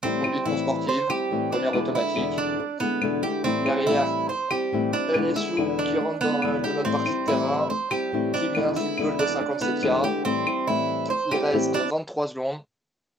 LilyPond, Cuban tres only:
\new Staff \with { instrumentName = "Cuban tres" } { \time 4/4 \key a \minor \tempo 4 = 141 c'4 e'4 c''8 g'4 d'8~ | d'8 e'4 d'4 b4 g'8 | c'4 e'4 c''8 g'4 d'8~ | d'8 e'4 d'4 b4 g'8 |
c'4 e'4 c''8 g'4 d'8~ | d'8 e'4 d'4 b4 g'8 | c'4 e'4 c''8 g'4 d'8 | }